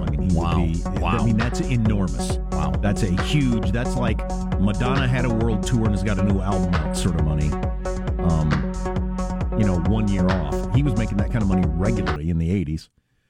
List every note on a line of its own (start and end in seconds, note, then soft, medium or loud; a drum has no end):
0.00 12.16 F#3 medium
0.07 kick loud
0.07 closed hi-hat medium
0.19 0.26 F#3 loud
0.30 0.40 F#1 loud
0.30 0.33 F#3 medium
0.30 open hi-hat loud
0.41 0.52 F#1 medium
0.41 closed hi-hat medium
0.52 0.60 F#3 loud
0.52 kick loud
0.52 closed hi-hat medium
0.63 0.66 F#3 medium
0.74 0.85 F#1 loud
0.74 open hi-hat medium
0.85 0.96 F#1 medium
0.85 0.93 F#3 loud
0.85 closed hi-hat medium
0.96 0.99 F#3 medium
0.96 kick loud
0.96 closed hi-hat medium
1.19 1.29 F#1 loud
1.19 1.26 F#3 loud
1.19 open hi-hat loud
1.30 1.41 F#1 medium
1.30 1.33 F#3 medium
1.30 closed hi-hat medium
1.41 kick loud
1.41 clap loud
1.41 closed hi-hat medium
1.52 1.60 F#3 loud
1.63 1.74 F#1 loud
1.63 1.66 F#3 medium
1.63 open hi-hat loud
1.74 1.85 F#1 medium
1.74 closed hi-hat medium
1.85 1.93 F#3 loud
1.85 kick loud
1.85 closed hi-hat medium
1.97 2.00 F#3 medium
2.07 2.18 F#1 loud
2.07 open hi-hat loud
2.19 2.29 F#1 medium
2.19 2.26 F#3 loud
2.19 closed hi-hat medium
2.30 2.33 F#3 medium
2.30 kick loud
2.30 closed hi-hat medium
2.52 2.63 F#1 loud
2.52 2.60 F#3 loud
2.52 open hi-hat loud
2.63 2.74 F#1 medium
2.63 2.66 F#3 medium
2.63 closed hi-hat medium
2.74 kick loud
2.74 closed hi-hat medium
2.85 2.93 F#3 loud
2.96 3.07 F#1 loud
2.96 2.99 F#3 medium
2.96 open hi-hat loud
3.08 3.18 F#1 medium
3.08 closed hi-hat medium
3.19 3.26 F#3 loud
3.19 kick loud
3.19 clap loud
3.19 closed hi-hat medium
3.30 3.33 F#3 medium
3.41 3.52 F#1 loud
3.41 open hi-hat medium
3.52 3.63 F#1 medium
3.52 3.60 F#3 loud
3.52 closed hi-hat medium
3.63 3.66 F#3 medium
3.63 kick loud
3.63 closed hi-hat medium
3.85 3.96 F#1 loud
3.85 3.93 F#3 loud
3.85 open hi-hat loud
3.97 4.07 F#1 medium
3.97 4.00 F#3 medium
3.97 closed hi-hat medium
4.07 kick loud
4.07 closed hi-hat medium
4.19 4.26 F#3 loud
4.30 4.40 F#1 loud
4.30 4.33 F#3 medium
4.30 open hi-hat loud
4.41 4.52 F#1 medium
4.41 closed hi-hat medium
4.52 4.60 F#3 loud
4.52 kick loud
4.52 closed hi-hat medium
4.63 4.66 F#3 medium
4.74 4.85 F#1 loud
4.74 open hi-hat loud
4.85 4.96 F#1 medium
4.85 4.90 G3 medium
4.85 closed hi-hat medium
4.96 5.04 F#3 medium
4.96 kick loud
4.96 clap loud
4.96 closed hi-hat medium
5.19 5.29 F#1 loud
5.19 5.24 E3 medium
5.19 open hi-hat loud
5.30 5.41 F#1 medium
5.30 5.35 C#4 medium
5.30 closed hi-hat medium
5.41 kick loud
5.41 closed hi-hat medium
5.52 5.60 F#3 loud
5.63 5.74 F#1 loud
5.63 5.66 F#3 medium
5.63 open hi-hat loud
5.74 5.85 F#1 medium
5.74 closed hi-hat medium
5.85 5.93 F#3 loud
5.85 kick loud
5.85 closed hi-hat medium
5.97 6.00 F#3 medium
6.07 6.18 F#1 loud
6.07 open hi-hat medium
6.19 6.29 F#1 medium
6.19 6.26 F#3 loud
6.19 closed hi-hat medium
6.30 6.33 F#3 medium
6.30 kick loud
6.30 closed hi-hat medium
6.52 6.63 F#1 loud
6.52 6.60 F#3 loud
6.52 open hi-hat loud
6.63 6.74 F#1 medium
6.63 6.66 F#3 medium
6.63 closed hi-hat medium
6.74 kick loud
6.74 clap loud
6.74 closed hi-hat medium
6.85 6.93 F#3 loud
6.96 7.07 F#1 loud
6.96 6.99 F#3 medium
6.96 open hi-hat medium
7.08 7.18 F#1 medium
7.08 closed hi-hat medium
7.19 7.26 F#3 loud
7.19 kick loud
7.19 closed hi-hat medium
7.30 7.33 F#3 medium
7.41 7.52 F#1 loud
7.41 open hi-hat loud
7.52 7.63 F#1 medium
7.52 7.60 F#3 loud
7.52 closed hi-hat medium
7.63 7.66 F#3 medium
7.63 kick loud
7.63 closed hi-hat medium
7.85 7.96 F#1 loud
7.85 7.93 F#3 loud
7.85 open hi-hat medium
7.97 8.07 F#1 medium
7.97 8.00 F#3 medium
7.97 closed hi-hat medium
8.07 kick loud
8.07 closed hi-hat medium
8.19 8.26 F#3 loud
8.30 8.40 F#1 loud
8.30 8.33 F#3 medium
8.30 open hi-hat loud
8.41 8.52 F#1 medium
8.41 closed hi-hat medium
8.52 8.60 F#3 loud
8.52 kick loud
8.52 clap loud
8.52 closed hi-hat medium
8.63 8.66 F#3 medium
8.74 8.85 F#1 loud
8.74 open hi-hat medium
8.85 8.96 F#1 medium
8.85 8.93 F#3 loud
8.85 closed hi-hat medium
8.96 8.99 F#3 medium
8.96 kick loud
8.96 closed hi-hat medium
9.19 9.29 F#1 loud
9.19 9.26 F#3 loud
9.19 open hi-hat loud
9.30 9.41 F#1 medium
9.30 9.33 F#3 medium
9.30 closed hi-hat medium
9.41 kick loud
9.41 closed hi-hat medium
9.52 9.60 F#3 loud
9.63 9.74 F#1 loud
9.63 9.66 F#3 medium
9.63 open hi-hat medium
9.74 9.85 F#1 medium
9.74 closed hi-hat medium
9.85 9.93 F#3 loud
9.85 kick loud
9.85 closed hi-hat medium
9.97 10.00 F#3 medium
10.07 10.18 F#1 loud
10.07 open hi-hat loud
10.19 10.29 F#1 medium
10.19 10.26 F#3 loud
10.19 closed hi-hat medium
10.30 10.33 F#3 medium
10.30 kick loud
10.30 clap loud
10.30 closed hi-hat medium
10.52 10.63 F#1 loud
10.52 10.60 F#3 loud
10.52 open hi-hat medium
10.63 10.74 F#1 medium
10.63 10.66 F#3 medium
10.63 closed hi-hat medium
10.74 kick loud
10.74 closed hi-hat medium
10.86 10.93 F#3 loud
10.96 11.07 F#1 loud
10.96 10.99 F#3 medium
10.96 open hi-hat loud
11.08 11.18 F#1 medium
11.08 closed hi-hat medium
11.19 11.26 F#3 loud
11.19 kick loud
11.19 closed hi-hat medium
11.30 11.33 F#3 medium
11.41 11.52 F#1 loud
11.41 kick medium
11.41 open hi-hat medium
11.52 11.63 F#1 medium
11.52 11.60 F#3 loud
11.52 closed hi-hat medium
11.63 11.66 F#3 medium
11.63 kick loud
11.63 closed hi-hat medium
11.63 swell medium
11.85 11.96 F#1 loud
11.85 11.93 F#3 loud
11.85 open hi-hat loud
11.97 12.07 F#1 medium
11.97 12.00 F#3 medium
11.97 closed hi-hat medium
12.07 kick loud
12.07 snare medium
12.07 clap loud
12.07 closed hi-hat medium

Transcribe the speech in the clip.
I mean, he Wow. would be. Wow. I mean, that's enormous. Wow. That's a huge, that's like Madonna had a world tour and has got a new album out sort of money. Um, you know, one year off. He was making that kind of money regularly in the 80s.